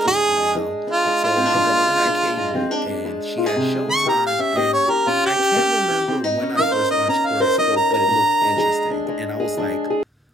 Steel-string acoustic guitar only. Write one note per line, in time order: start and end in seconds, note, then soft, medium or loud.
0.00 0.36 G#3 medium
0.05 0.51 A#2 medium
0.05 0.87 D4 medium
0.36 1.06 G#3 medium
0.55 1.01 F3 medium
0.55 2.04 G#4 medium
0.87 1.36 D4 medium
1.05 1.51 F2 medium
1.05 2.36 G#3 medium
1.36 1.46 C4 medium
1.46 1.54 D4 soft
1.54 2.01 F3 medium
1.54 1.87 D4 medium
1.88 2.04 D4 soft
2.06 2.52 A#2 medium
2.06 2.54 D4 medium
2.37 3.05 G#3 medium
2.54 3.01 F3 medium
2.54 2.71 C4 medium
2.71 2.85 D4 medium
2.86 4.03 D4 medium
3.05 3.52 F2 medium
3.05 4.06 G#3 medium
3.38 3.46 F4 medium
3.46 4.06 G#4 medium
3.56 3.87 C3 medium
3.88 4.06 D3 soft
4.06 4.52 D#3 medium
4.06 4.56 G4 medium
4.39 5.07 C#4 medium
4.56 5.03 A#3 medium
4.56 4.87 G4 medium
4.88 6.04 G4 medium
5.07 5.53 A#2 medium
5.07 5.37 C#4 medium
5.39 5.56 C#4 medium
5.56 6.03 A#3 medium
5.56 5.88 C#4 medium
5.90 6.05 C#4 medium
6.08 6.54 D#3 medium
6.08 6.24 C4 medium
6.24 6.89 D#4 soft
6.41 7.07 C#4 medium
6.58 7.04 F#3 medium
6.58 7.40 A#4 medium
6.91 7.58 D#4 soft
7.07 7.53 A#2 medium
7.07 8.05 C#4 medium
7.40 7.90 A#4 medium
7.58 8.04 F#3 medium
7.58 8.06 D#4 medium
7.91 8.44 A#4 medium
8.08 8.54 A#2 medium
8.08 8.90 D4 medium
8.41 9.08 G#3 medium
8.57 9.03 F3 medium
8.57 9.39 G#4 medium
8.90 9.56 D4 soft
9.08 9.54 F2 medium
9.08 10.03 G#3 medium
9.40 9.89 G#4 medium
9.57 10.03 F3 medium
9.57 10.03 D4 medium
9.90 10.03 G#4 medium